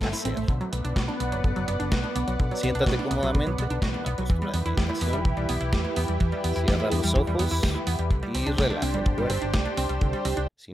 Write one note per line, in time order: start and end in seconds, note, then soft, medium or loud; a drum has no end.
0.00 0.12 G1 medium
0.00 0.45 A3 medium
0.00 0.45 A4 medium
0.00 0.10 A4 loud
0.00 0.45 C5 medium
0.00 0.45 E5 medium
0.00 kick loud
0.00 snare loud
0.00 closed hi-hat medium
0.13 0.24 E4 medium
0.13 closed hi-hat soft
0.25 0.36 A1 loud
0.25 0.30 C4 loud
0.25 closed hi-hat medium
0.37 0.47 A1 medium
0.37 0.46 A3 medium
0.37 closed hi-hat medium
0.48 0.59 B1 loud
0.48 0.60 D3 loud
0.48 4.26 B3 medium
0.48 8.07 B4 medium
0.48 4.26 D5 medium
0.48 4.26 F#5 medium
0.48 kick loud
0.48 closed hi-hat medium
0.61 0.70 F#3 loud
0.61 closed hi-hat soft
0.72 0.83 B1 medium
0.72 0.84 B3 medium
0.72 closed hi-hat medium
0.84 0.95 B1 medium
0.84 0.93 D4 loud
0.84 closed hi-hat medium
0.96 1.07 B1 loud
0.96 1.05 F#4 loud
0.96 kick loud
0.96 snare loud
0.96 closed hi-hat medium
1.08 1.17 D4 loud
1.08 closed hi-hat soft
1.20 1.31 B1 medium
1.20 1.29 B3 medium
1.20 closed hi-hat medium
1.32 1.43 F#1 medium
1.32 1.41 F#3 loud
1.32 closed hi-hat medium
1.44 1.55 F#1 loud
1.44 1.49 D3 medium
1.44 kick loud
1.44 closed hi-hat medium
1.56 1.67 F#1 medium
1.56 1.65 F#3 loud
1.56 closed hi-hat soft
1.68 1.78 F#1 medium
1.68 1.73 B3 loud
1.68 closed hi-hat medium
1.80 1.90 F#1 medium
1.80 1.89 D4 loud
1.80 closed hi-hat medium
1.92 2.02 B1 medium
1.92 2.01 F#4 loud
1.92 kick loud
1.92 snare loud
1.92 closed hi-hat medium
2.04 2.15 D4 medium
2.04 closed hi-hat soft
2.15 2.26 B1 medium
2.15 2.21 B3 loud
2.15 closed hi-hat medium
2.27 2.38 B1 medium
2.27 2.36 F#3 medium
2.27 closed hi-hat medium
2.39 2.50 B1 loud
2.39 2.51 D3 loud
2.39 kick loud
2.39 closed hi-hat medium
2.51 2.60 F#3 loud
2.51 closed hi-hat soft
2.63 2.74 B1 loud
2.63 2.74 B3 medium
2.63 closed hi-hat medium
2.75 2.86 B1 medium
2.75 2.84 D4 loud
2.75 closed hi-hat medium
2.86 2.97 B1 loud
2.86 2.96 F#4 loud
2.86 kick loud
2.86 snare loud
2.86 closed hi-hat medium
2.99 3.08 D4 loud
2.99 closed hi-hat soft
3.11 3.21 B1 medium
3.11 3.20 B3 medium
3.11 closed hi-hat medium
3.23 3.33 B1 medium
3.23 3.32 F#3 loud
3.23 closed hi-hat medium
3.35 3.45 B1 loud
3.35 3.40 D3 medium
3.35 kick loud
3.35 closed hi-hat medium
3.47 3.57 B1 medium
3.47 3.55 F#3 loud
3.47 closed hi-hat soft
3.58 3.69 B1 medium
3.58 3.64 B3 loud
3.58 closed hi-hat medium
3.70 3.81 B1 medium
3.70 3.79 D4 loud
3.70 closed hi-hat medium
3.82 3.93 B1 loud
3.82 3.91 F#4 loud
3.82 kick loud
3.82 snare loud
3.82 closed hi-hat medium
3.94 4.05 D4 medium
3.94 closed hi-hat soft
4.06 4.17 B1 medium
4.06 4.11 B3 loud
4.06 closed hi-hat medium
4.18 4.28 B1 medium
4.18 4.27 F#3 medium
4.18 closed hi-hat soft
4.30 4.40 E2 loud
4.30 4.41 E3 loud
4.30 8.07 E3 medium
4.30 8.07 E4 medium
4.30 8.07 G4 medium
4.30 kick loud
4.30 closed hi-hat soft
4.42 4.51 G3 loud
4.42 closed hi-hat soft
4.54 4.64 E2 loud
4.54 4.65 B3 medium
4.54 open hi-hat medium
4.65 4.76 E2 medium
4.65 4.74 E4 loud
4.65 closed hi-hat soft
4.77 4.88 E2 loud
4.77 4.86 G4 loud
4.77 kick loud
4.77 snare loud
4.77 closed hi-hat soft
4.89 4.98 E4 loud
4.89 closed hi-hat soft
5.01 5.12 E2 medium
5.01 5.10 B3 medium
5.01 open hi-hat loud
5.13 5.24 E1 medium
5.13 5.22 G3 loud
5.13 closed hi-hat soft
5.25 5.36 B1 loud
5.25 5.30 E3 medium
5.25 kick loud
5.25 closed hi-hat medium
5.37 5.47 B1 medium
5.37 5.46 G3 loud
5.37 closed hi-hat soft
5.49 5.59 B1 loud
5.49 5.54 B3 loud
5.49 open hi-hat loud
5.61 5.71 B1 medium
5.61 5.70 E4 loud
5.61 closed hi-hat soft
5.73 5.83 E2 loud
5.73 5.82 G4 loud
5.73 kick loud
5.73 snare loud
5.73 closed hi-hat medium
5.85 5.96 E4 medium
5.85 closed hi-hat soft
5.96 6.07 E2 loud
5.96 6.02 B3 loud
5.96 open hi-hat loud
6.08 6.19 E2 medium
6.08 6.17 G3 medium
6.08 closed hi-hat soft
6.20 6.31 E2 loud
6.20 6.32 E3 loud
6.20 kick loud
6.20 closed hi-hat soft
6.32 6.41 G3 loud
6.32 closed hi-hat soft
6.44 6.55 E2 loud
6.44 6.55 B3 medium
6.44 open hi-hat loud
6.56 6.66 E2 medium
6.56 6.65 E4 loud
6.56 closed hi-hat medium
6.68 6.79 E2 loud
6.68 6.77 G4 loud
6.68 kick loud
6.68 snare loud
6.68 closed hi-hat soft
6.80 6.89 E4 loud
6.80 closed hi-hat soft
6.92 7.02 E2 medium
6.92 7.01 B3 medium
6.92 open hi-hat loud
7.04 7.14 E2 medium
7.04 7.12 G3 loud
7.04 closed hi-hat soft
7.15 7.26 E2 loud
7.15 7.21 E3 medium
7.15 kick loud
7.15 closed hi-hat soft
7.27 7.38 E2 medium
7.27 7.36 G3 loud
7.27 closed hi-hat soft
7.39 7.50 E2 medium
7.39 7.45 B3 loud
7.39 open hi-hat loud
7.51 7.62 E2 medium
7.51 7.60 E4 loud
7.51 closed hi-hat soft
7.63 7.74 D2 loud
7.63 7.72 G4 loud
7.63 kick loud
7.63 snare loud
7.63 open hi-hat medium
7.75 7.86 E4 medium
7.75 closed hi-hat soft
7.87 7.97 E2 loud
7.87 7.92 B3 loud
7.87 open hi-hat loud
7.99 8.09 E2 medium
7.99 8.08 G3 medium
7.99 closed hi-hat medium
8.10 8.21 C2 loud
8.10 8.22 D3 loud
8.10 10.48 D4 medium
8.10 10.48 G4 medium
8.10 10.48 C5 loud
8.10 kick loud
8.10 closed hi-hat soft
8.23 8.32 G3 loud
8.23 closed hi-hat soft
8.35 8.45 C2 medium
8.35 8.46 C4 medium
8.35 open hi-hat loud
8.46 8.57 C2 medium
8.46 8.55 D4 loud
8.46 closed hi-hat medium
8.58 8.69 C2 loud
8.58 8.67 G4 loud
8.58 kick loud
8.58 snare loud
8.58 closed hi-hat medium
8.70 8.79 D4 loud
8.70 closed hi-hat soft
8.82 8.93 C2 medium
8.82 8.91 C4 medium
8.82 open hi-hat loud
8.94 9.04 G1 medium
8.94 9.03 G3 loud
8.94 closed hi-hat medium
9.06 9.17 G1 loud
9.06 9.11 D3 medium
9.06 kick loud
9.06 closed hi-hat medium
9.18 9.28 G1 medium
9.18 9.27 G3 loud
9.18 closed hi-hat soft
9.29 9.40 G1 medium
9.29 9.35 C4 loud
9.29 open hi-hat loud
9.41 9.52 G1 medium
9.41 9.51 D4 loud
9.41 closed hi-hat soft
9.53 9.65 C2 loud
9.53 9.62 G4 loud
9.53 kick medium
9.53 snare loud
9.53 closed hi-hat medium
9.65 9.77 D4 medium
9.65 closed hi-hat soft
9.77 9.88 C2 loud
9.77 9.83 C4 loud
9.77 open hi-hat loud
9.89 10.00 C2 medium
9.89 9.98 G3 medium
9.89 closed hi-hat medium
10.01 10.12 C2 loud
10.01 10.13 D3 loud
10.01 kick loud
10.01 closed hi-hat medium
10.13 10.22 G3 loud
10.13 closed hi-hat soft
10.25 10.35 C2 loud
10.25 10.36 C4 medium
10.25 open hi-hat loud
10.37 10.47 C2 medium
10.37 10.46 D4 loud
10.37 closed hi-hat medium